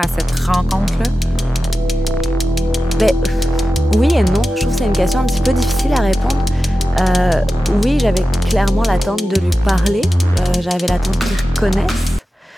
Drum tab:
HH |x-xxx-x-x-x-x-x-|x-xxx-x-x-x-x-x-|x-xxx-x-x-x-x-x-|x-xxx-x-x-x-x-xx|
SD |----------------|----------------|----------------|----------------|

HH |x-xxx-x-x-x-x-x-|x-xxx-x-x-x-x-x-|x-xxx-x-x-x-x-x-|x-xxx-xxx-xxx-xx|
SD |----------------|----------------|----------------|----------------|

HH |x-xxx-x-x-x-x-x-|
SD |----o-------o---|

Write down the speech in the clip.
à cette rencontre-là? Ben, oui et non. Je trouve que c'est une question un petit peu difficile à répondre. Euh, oui, j'avais clairement l'attente de lui parler. j'avais l'attente qu'il reconnaisse.